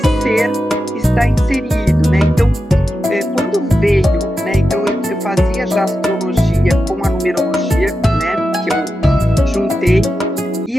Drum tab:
HH |xx-xxx--xx-xx-x-|xx-xxx--xx-xxx--|xx-xxx--xx-xxx--|xx-xxx--xx-xxx--|
SH |x-xxx-xxx-xxx-xx|x-xxx-xxx-xxx-xx|x-xxx-xxx-xxx-xx|x--xx--xx-xxx-xx|
SD |----o--------o--|----o--------o--|----o--------o--|----o--------o--|
BD |o-------o-o---o-|o-----o-o-------|o-------o-o---o-|o-----o-o-------|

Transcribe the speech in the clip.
ser está inserido, né? Então, é, quando veio, né? Então, eu fazia já astrologia com a numerologia, né? Que eu juntei. E